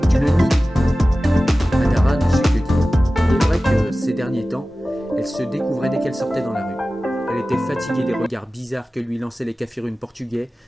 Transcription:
0.00 0.19 F1 loud
0.00 0.29 C3 medium
0.00 3.86 F3 medium
0.00 0.29 F3 medium
0.00 0.29 A3 medium
0.00 0.29 C4 medium
0.00 3.86 A4 medium
0.00 3.86 C5 medium
0.00 3.86 A5 medium
0.00 kick loud
0.00 closed hi-hat medium
0.00 shaker medium
0.15 0.26 C4 medium
0.15 0.25 C5 medium
0.15 shaker medium
0.27 0.43 F1 medium
0.27 open hi-hat medium
0.27 shaker medium
0.39 0.65 C3 medium
0.39 0.65 F3 medium
0.39 0.65 A3 medium
0.39 0.65 C4 medium
0.39 0.74 E4 medium
0.39 0.73 E5 medium
0.39 shaker medium
0.51 kick loud
0.51 snare loud
0.51 clap loud
0.51 closed hi-hat medium
0.51 shaker medium
0.63 shaker medium
0.75 0.91 E1 loud
0.75 0.93 C3 medium
0.75 0.93 F3 medium
0.75 0.93 A3 medium
0.75 0.93 C4 medium
0.75 open hi-hat medium
0.75 shaker medium
0.88 shaker medium
0.99 1.16 F1 loud
0.99 1.25 C3 medium
0.99 1.26 F3 medium
0.99 1.26 A3 medium
0.99 1.26 C4 loud
0.99 kick loud
0.99 closed hi-hat medium
0.99 shaker medium
1.12 shaker medium
1.24 1.40 F1 medium
1.24 1.35 D4 medium
1.24 1.34 D5 medium
1.24 open hi-hat medium
1.24 shaker medium
1.36 1.62 C3 medium
1.36 1.62 F3 medium
1.36 1.62 A3 medium
1.36 1.62 C4 medium
1.36 shaker medium
1.48 kick loud
1.48 snare medium
1.48 clap loud
1.48 closed hi-hat medium
1.48 shaker medium
1.60 1.68 E1 medium
1.60 snare medium
1.60 clap medium
1.60 shaker medium
1.72 1.80 F1 medium
1.72 1.89 C3 medium
1.72 1.89 F3 medium
1.72 1.90 A3 medium
1.72 1.90 C4 medium
1.72 1.83 C4 medium
1.72 1.83 C5 medium
1.72 open hi-hat medium
1.72 shaker medium
1.85 1.93 G1 medium
1.85 shaker medium
1.96 2.12 F1 loud
1.96 2.22 C3 medium
1.96 2.22 F3 medium
1.96 2.22 A3 medium
1.96 2.22 C4 medium
1.96 kick loud
1.96 closed hi-hat medium
1.96 shaker medium
2.09 2.19 D4 medium
2.09 2.19 D5 medium
2.09 shaker medium
2.21 2.37 F1 loud
2.21 open hi-hat medium
2.21 shaker soft
2.32 2.58 C3 medium
2.32 2.59 F3 medium
2.32 2.59 A3 medium
2.32 2.67 C4 medium
2.32 2.59 D4 medium
2.32 2.67 C5 medium
2.32 shaker medium
2.44 kick loud
2.44 snare medium
2.44 clap loud
2.44 closed hi-hat medium
2.44 shaker medium
2.57 shaker medium
2.69 2.85 E1 loud
2.69 2.86 C3 medium
2.69 2.86 F3 medium
2.69 2.86 A3 medium
2.69 2.86 D4 medium
2.69 open hi-hat medium
2.69 shaker medium
2.81 shaker medium
2.93 3.09 F1 loud
2.93 3.19 C3 medium
2.93 3.19 F3 medium
2.93 3.19 A3 medium
2.93 3.19 C4 loud
2.93 kick loud
2.93 closed hi-hat medium
2.93 shaker medium
3.05 shaker medium
3.16 3.33 E1 loud
3.16 3.39 A3 medium
3.16 3.42 A4 medium
3.16 3.38 A4 medium
3.16 open hi-hat medium
3.16 shaker medium
3.29 3.55 C3 medium
3.29 3.55 F3 medium
3.29 3.55 A3 medium
3.29 3.56 C4 medium
3.29 shaker medium
3.40 3.57 F1 loud
3.40 3.52 A3 medium
3.40 3.52 A4 medium
3.40 3.46 B4 medium
3.40 kick loud
3.40 snare loud
3.40 clap loud
3.40 closed hi-hat medium
3.40 shaker medium
3.53 snare medium
3.53 clap medium
3.53 shaker medium
3.64 3.82 G1 medium
3.64 3.83 C3 medium
3.64 3.83 F3 medium
3.64 3.83 A3 medium
3.64 3.83 C4 medium
3.64 3.76 C4 medium
3.64 4.35 C5 loud
3.64 3.76 C5 medium
3.64 open hi-hat medium
3.64 shaker medium
3.78 shaker medium
3.90 5.80 G3 medium
3.90 7.49 G3 medium
3.90 5.80 A3 medium
3.90 5.80 C4 medium
3.90 7.49 E4 medium
3.90 8.26 A4 medium
3.90 8.26 C5 medium
4.02 4.13 C4 medium
4.02 4.12 C5 medium
4.26 4.61 E4 medium
4.26 4.60 E5 medium
4.37 4.83 C5 medium
4.85 5.11 D5 medium
5.10 5.22 D4 medium
5.10 5.35 C5 medium
5.10 5.21 D5 medium
5.34 5.84 D5 medium
5.60 5.70 C4 medium
5.60 5.70 C5 medium
5.82 7.49 G3 medium
5.82 7.50 A3 medium
5.82 7.50 C4 medium
5.82 6.29 E5 medium
5.96 6.06 D4 medium
5.96 6.06 D5 medium
6.20 6.55 C4 medium
6.20 6.54 C5 medium
6.31 6.56 E5 medium
6.55 6.81 F5 medium
6.79 6.85 G5 medium
7.03 7.39 C4 medium
7.03 7.29 G4 medium
7.03 7.39 C5 medium
7.28 7.50 B4 medium
7.52 8.26 A2 medium
7.52 8.26 F3 medium
7.52 8.26 A3 medium
7.52 8.26 C4 medium
7.52 7.75 B4 medium
7.76 8.23 C5 medium
7.89 8.00 C4 medium
7.89 8.00 C5 medium
8.14 8.26 E4 medium
8.14 8.26 E5 medium

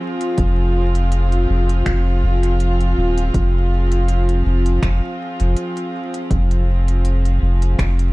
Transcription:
0.00 8.13 F3 medium
0.00 8.13 C4 medium
0.00 8.13 F4 medium
0.00 8.13 G#4 medium
0.21 closed hi-hat soft
0.38 1.46 F1 loud
0.38 kick loud
0.38 closed hi-hat medium
0.95 closed hi-hat soft
1.12 closed hi-hat medium
1.32 closed hi-hat soft
1.50 1.82 F1 loud
1.69 closed hi-hat soft
1.86 2.23 F1 loud
1.86 finger snap medium
1.86 kick loud
1.86 closed hi-hat soft
2.24 2.94 F1 loud
2.43 closed hi-hat soft
2.60 closed hi-hat medium
2.81 closed hi-hat soft
2.97 3.30 D#1 medium
3.18 closed hi-hat soft
3.34 4.42 F1 loud
3.34 kick loud
3.34 closed hi-hat medium
3.92 closed hi-hat soft
4.08 closed hi-hat medium
4.29 closed hi-hat soft
4.46 4.79 F1 loud
4.66 closed hi-hat soft
4.82 5.01 F1 medium
4.82 finger snap medium
4.82 kick loud
4.82 closed hi-hat medium
5.40 5.55 F1 loud
5.40 closed hi-hat soft
5.56 closed hi-hat soft
5.77 closed hi-hat soft
6.14 closed hi-hat soft
6.31 7.39 F1 loud
6.31 kick loud
6.31 closed hi-hat medium
6.51 closed hi-hat soft
6.88 closed hi-hat soft
7.05 closed hi-hat medium
7.25 closed hi-hat soft
7.42 7.75 F1 loud
7.62 closed hi-hat soft
7.79 8.13 F1 loud
7.79 finger snap medium
7.79 kick loud
7.79 closed hi-hat medium
7.99 closed hi-hat soft

